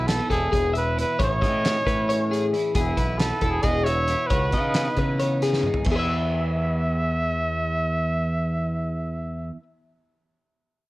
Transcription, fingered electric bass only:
0.00 0.19 B1 medium
0.31 0.47 E1 medium
0.53 1.03 E1 medium
1.20 1.43 A1 medium
1.42 1.75 A2 medium
1.86 2.53 A2 medium
2.75 2.92 E1 medium
2.98 3.31 B1 medium
3.42 3.59 E1 medium
3.64 4.14 E1 medium
4.31 4.55 C#2 medium
4.53 4.87 C#3 medium
4.97 5.65 C#3 medium
5.86 9.50 E2 medium

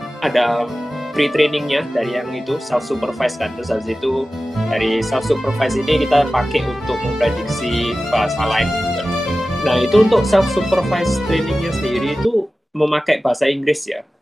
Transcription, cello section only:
0.01 0.09 D3 medium
0.24 0.32 D3 soft
0.46 0.54 D3 medium
0.69 0.77 D3 medium
0.91 0.99 D3 medium
1.13 1.21 D3 medium
1.36 1.44 D3 soft
1.58 1.66 D3 soft
1.80 1.88 C3 medium
2.02 2.10 C3 soft
2.26 2.34 C3 medium
2.48 2.56 C3 soft
2.71 2.79 D2 soft
2.94 3.02 D2 soft
3.17 3.25 E2 medium
3.41 3.49 E2 medium
3.63 3.71 E2 medium
3.86 3.94 E2 soft
4.09 4.17 E2 soft
4.32 4.40 E2 soft
4.55 4.63 A2 medium
4.78 4.86 A2 medium
5.01 5.09 A2 medium
5.23 5.31 A2 medium
5.46 5.54 A2 medium
5.67 5.75 A2 medium
5.90 5.98 C3 medium
6.13 6.21 C3 medium
6.35 6.43 C3 medium
6.58 6.66 C3 medium
6.81 6.89 C3 medium
7.03 7.11 C3 medium
7.25 7.33 D3 medium
7.47 7.55 D3 medium
7.70 7.78 D3 medium
7.93 8.01 D3 medium
8.15 8.23 D3 medium
8.37 8.45 D3 medium
8.59 8.67 F2 medium
8.83 8.91 F2 medium
9.05 9.13 F2 medium
9.28 9.36 F2 medium
9.50 9.58 F2 medium
9.72 9.80 F2 medium
9.94 10.02 C2 medium
10.17 10.25 C2 medium
10.39 10.47 C2 medium
10.61 10.69 C2 medium
10.83 10.91 C2 medium
11.05 11.13 C2 medium
11.28 11.36 C#2 medium
11.50 11.58 C#2 medium
11.72 11.80 C#2 medium
11.95 12.03 C#2 medium
12.17 12.25 C#2 medium

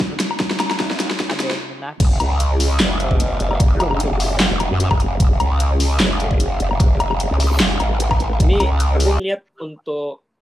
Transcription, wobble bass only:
2.00 2.19 F#1 loud
2.20 2.79 C#2 medium
2.80 3.39 F#1 loud
3.40 3.49 F#1 loud
3.51 4.09 F#1 loud
4.11 4.49 F#1 loud
4.51 4.69 E1 loud
4.71 4.89 F#2 loud
4.91 5.19 F#1 loud
5.20 5.39 F#1 medium
5.40 5.99 C#2 loud
6.00 6.59 F#1 loud
6.60 6.69 F#1 loud
6.71 7.29 F#1 medium
7.31 7.59 C#2 loud
7.60 7.79 F#1 loud
7.80 8.39 A1 medium
8.40 8.59 F#1 loud
8.60 9.19 C#2 loud

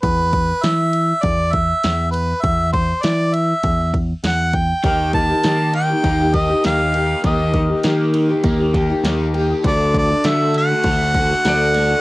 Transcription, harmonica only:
0.03 0.65 B4 medium
0.64 1.24 E5 loud
1.23 1.54 D5 medium
1.53 2.10 E5 loud
2.11 2.43 B4 medium
2.42 2.72 E5 medium
2.73 3.04 C5 medium
3.03 3.35 D5 medium
3.34 3.94 E5 medium
4.25 4.56 F#5 medium
4.54 4.84 G5 medium
4.85 5.13 G5 medium
5.14 5.71 A5 loud
5.75 6.36 G5 medium
6.34 6.65 D#5 medium
6.66 7.21 F5 medium
7.26 7.82 D#5 medium
9.67 9.94 D5 medium
9.98 10.29 D5 medium
10.27 10.56 E5 medium
10.58 12.00 F#5 loud

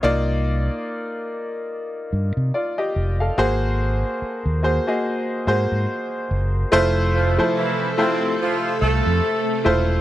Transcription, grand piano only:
0.03 1.51 A#3 loud
0.03 1.51 D#4 medium
0.03 1.51 F4 medium
0.03 1.51 D5 loud
2.54 2.78 F4 soft
2.54 2.77 D5 medium
2.78 3.18 G4 medium
2.78 3.18 D#5 medium
3.20 3.61 A4 soft
3.20 3.60 F5 medium
3.38 4.49 A#3 medium
3.38 4.49 F#4 medium
3.38 4.49 G#4 medium
3.38 4.50 C5 loud
4.63 4.84 A#3 medium
4.63 4.84 F#4 medium
4.63 4.85 G#4 medium
4.63 4.85 C5 medium
4.87 5.40 A#3 medium
4.87 5.40 F#4 medium
4.87 5.40 G#4 medium
4.87 5.40 D#5 medium
5.47 6.58 A#3 medium
5.47 6.58 F#4 medium
5.47 6.59 G#4 medium
5.47 6.59 C5 medium
6.72 7.28 A3 loud
6.72 7.29 E4 medium
6.72 7.29 F4 medium
6.72 7.29 C5 loud
7.38 7.91 F3 medium
7.38 7.91 A3 medium
7.38 7.91 E4 medium
7.38 7.91 C5 medium
7.97 9.45 A3 medium
7.97 9.46 E4 medium
7.97 9.46 F4 medium
7.97 9.46 C5 medium
9.64 10.01 A3 medium
9.64 10.01 E4 medium
9.64 10.01 F4 medium
9.64 10.01 C5 medium

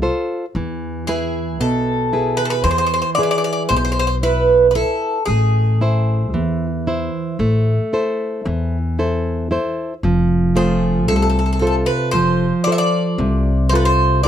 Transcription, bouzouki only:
1.07 1.60 G#4 medium
1.61 2.42 A4 medium
2.37 2.45 B4 medium
2.45 2.52 A4 medium
2.50 2.63 B4 medium
2.64 2.70 C5 medium
2.71 2.77 C5 medium
2.78 2.85 C5 medium
2.86 2.92 C5 medium
2.94 3.00 C5 medium
3.02 3.09 C5 medium
3.15 3.22 D5 medium
3.23 3.30 D5 medium
3.31 3.37 D5 medium
3.38 3.43 D5 medium
3.44 3.51 D5 medium
3.53 3.62 D5 medium
3.69 3.75 C5 medium
3.76 3.83 C5 medium
3.85 3.91 C5 medium
3.92 3.98 C5 medium
3.99 4.06 C5 medium
4.07 4.15 C5 medium
4.23 4.66 B4 medium
4.71 4.75 B4 medium
4.75 5.25 A4 medium
5.26 7.34 G#4 medium
10.57 11.08 G#4 medium
11.08 11.15 A4 medium
11.16 11.21 A4 medium
11.22 11.28 A4 medium
11.30 11.37 A4 medium
11.39 11.45 A4 medium
11.46 11.51 A4 soft
11.53 11.58 A4 medium
11.59 11.66 A4 soft
11.67 11.74 A4 medium
11.86 12.11 B4 medium
12.11 12.64 C5 medium
12.64 12.72 D5 medium
12.72 12.78 E5 medium
12.78 13.69 D5 medium
13.69 13.75 C5 medium
13.75 13.84 B4 medium
13.85 14.21 C5 medium
14.23 14.27 D5 medium

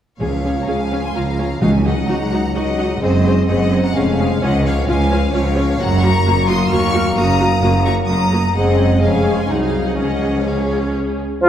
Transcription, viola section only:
0.21 0.29 C#4 medium
0.21 0.29 G#4 medium
0.44 0.52 C#4 soft
0.44 0.52 G#4 soft
0.68 0.76 C#4 medium
0.68 0.76 G#4 medium
0.92 1.00 C#4 soft
0.92 1.00 G#4 soft
1.15 1.23 C#4 medium
1.15 1.23 F4 medium
1.38 1.46 C#4 medium
1.38 1.46 F4 medium
1.61 1.70 D#4 medium
1.61 1.69 F#4 medium
1.85 1.93 D#4 medium
1.85 1.93 F#4 medium
2.08 2.16 D#4 medium
2.08 2.16 F#4 medium
2.32 2.40 D#4 medium
2.32 2.40 F#4 medium
2.55 2.64 D#4 medium
2.55 2.63 F#4 medium
2.79 2.87 D#4 medium
2.79 2.87 F#4 medium
3.02 3.10 C4 medium
3.02 3.10 G#4 medium
3.26 3.34 C4 medium
3.26 3.34 G#4 medium
3.49 3.57 C4 medium
3.49 3.57 G#4 medium
3.72 3.80 C4 medium
3.72 3.80 G#4 medium
3.96 4.04 C#4 medium
3.96 4.04 G#4 medium
4.19 4.27 C#4 medium
4.19 4.27 G#4 medium
4.42 4.50 C#4 medium
4.42 4.50 F4 medium
4.65 4.73 C#4 medium
4.65 4.73 F4 medium
4.88 4.96 C#4 medium
4.88 4.96 F4 medium
5.11 5.19 C#4 medium
5.11 5.19 F4 medium
5.34 5.42 C#4 medium
5.34 5.42 F4 medium
5.57 5.65 C#4 medium
5.57 5.65 F4 medium
5.80 5.88 A#3 medium
5.80 5.88 F#4 medium
6.03 6.11 A#3 medium
6.03 6.11 F#4 medium
6.26 6.34 A#3 medium
6.26 6.34 F#4 medium
6.49 6.57 A#3 medium
6.49 6.57 F#4 medium
6.72 6.80 A#3 medium
6.72 6.80 F#4 medium
6.94 7.02 A#3 medium
6.94 7.02 F#4 medium
7.17 7.25 A#3 medium
7.17 7.25 F#4 medium
7.40 7.48 A#3 medium
7.40 7.48 F#4 medium
7.63 7.71 A#3 medium
7.63 7.71 F#4 medium
7.86 7.94 A#3 medium
7.86 7.94 F#4 medium
8.09 8.17 A#3 medium
8.09 8.17 F#4 medium
8.32 8.40 A#3 medium
8.32 8.41 F#4 medium
8.56 9.00 C4 medium
8.56 9.00 G#4 medium
9.03 9.49 C#4 medium
9.03 9.48 G#4 medium
9.50 9.98 D#4 medium
9.50 9.97 G#4 medium
9.98 10.45 C#4 medium
9.98 10.45 G#4 medium
10.46 11.20 C#4 medium
10.46 11.21 G#4 medium

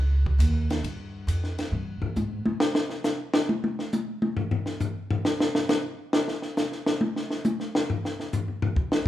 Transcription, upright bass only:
0.00 0.38 C#2 medium
0.38 0.82 D#2 medium
0.83 1.26 G2 medium
1.27 1.70 F2 medium
1.72 2.00 G2 medium
2.02 muted upright bass stroke soft
2.16 2.44 G#2 medium
2.46 muted upright bass stroke soft

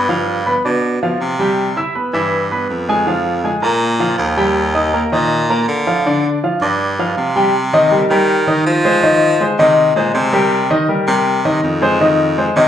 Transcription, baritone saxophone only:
0.00 0.59 G2 medium
0.64 0.99 B2 medium
1.02 1.19 B2 medium
1.20 1.81 C3 medium
2.13 2.66 G2 medium
2.69 3.57 F2 medium
3.62 4.15 A#2 loud
4.18 5.06 D#2 medium
5.12 5.64 A#2 loud
5.68 6.28 D3 medium
6.61 7.13 G2 loud
7.17 8.04 C3 medium
8.10 8.62 D#3 medium
8.66 9.53 F3 loud
9.59 9.93 C3 medium
9.96 10.13 A#2 medium
10.14 10.75 C3 loud
11.07 11.59 C3 loud
11.63 12.50 F2 loud
12.56 12.68 C3 loud

